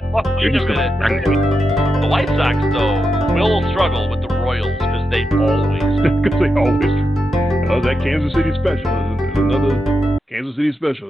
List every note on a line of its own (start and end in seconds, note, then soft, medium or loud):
0.00 0.18 F1 medium
0.00 1.32 F3 medium
0.00 0.24 C4 medium
0.00 0.58 F4 medium
0.00 0.59 G4 medium
0.00 0.75 A4 medium
0.00 1.02 D5 medium
0.25 0.69 F1 medium
0.25 2.08 C4 medium
0.59 1.08 G4 medium
0.75 1.19 F1 medium
0.75 1.49 F4 medium
0.75 2.07 A4 medium
1.09 2.50 G4 medium
1.25 1.70 G1 medium
1.25 3.34 G2 medium
1.25 2.19 G5 medium
1.35 1.66 F5 medium
1.43 1.59 E5 medium
1.51 1.85 D5 medium
1.60 1.77 E5 medium
1.69 2.69 F5 medium
1.77 2.20 G1 medium
1.77 2.26 D3 medium
1.77 2.81 E5 medium
1.85 2.11 D5 medium
1.94 2.19 C5 medium
2.02 2.25 B4 medium
2.11 3.22 D5 medium
2.19 2.51 C5 medium
2.27 2.71 G1 medium
2.27 3.34 D3 medium
2.27 2.44 B4 medium
2.36 2.53 A4 medium
2.45 3.68 B4 medium
2.53 2.71 A4 medium
2.62 2.79 G4 medium
2.71 3.62 A4 medium
2.78 3.21 G1 medium
2.78 3.85 B3 medium
2.78 3.45 G4 medium
2.88 3.03 F4 medium
2.96 3.13 E4 medium
3.04 4.55 F4 medium
3.13 3.35 E4 medium
3.21 4.89 D4 medium
3.28 3.72 F1 loud
3.28 5.36 F3 medium
3.45 4.63 G4 medium
3.62 4.79 A4 medium
3.79 4.23 F1 medium
3.79 4.29 C4 medium
3.96 5.06 D5 medium
4.30 4.73 F1 medium
4.30 5.69 C4 medium
4.63 5.13 G4 medium
4.80 5.24 F1 medium
4.80 6.03 F4 medium
4.80 5.47 A4 medium
5.14 6.55 G4 medium
5.31 5.74 G1 loud
5.31 7.38 G2 medium
5.48 6.65 A4 medium
5.63 6.86 B4 medium
5.80 6.25 G1 medium
5.80 6.30 D3 medium
5.97 7.01 E5 medium
6.31 6.75 G1 medium
6.31 7.38 D3 medium
6.65 7.16 A4 medium
6.82 7.26 G1 medium
6.82 7.89 B3 medium
6.82 7.50 G4 medium
7.16 7.66 A4 medium
7.33 7.76 F1 loud
7.33 9.40 F3 medium
7.50 8.67 G4 medium
7.66 8.84 A4 medium
7.83 8.27 F1 medium
7.83 8.34 C4 medium
8.00 9.10 D5 medium
8.34 8.77 F1 medium
8.34 9.76 C4 medium
8.67 9.18 G4 medium
8.84 9.28 F1 medium
8.84 10.08 F4 medium
8.84 9.52 A4 medium
9.19 10.19 G4 medium
9.34 9.78 G1 medium
9.34 10.19 G2 medium
9.52 10.19 A4 medium
9.70 10.19 B4 medium
9.86 10.19 G1 medium
9.86 10.19 D3 medium
10.02 10.19 E5 medium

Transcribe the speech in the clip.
Wait They're just going to. The White Sox, though, will struggle with the Royals because they always because they always struggle. Oh, that Kansas City special is another Kansas City special.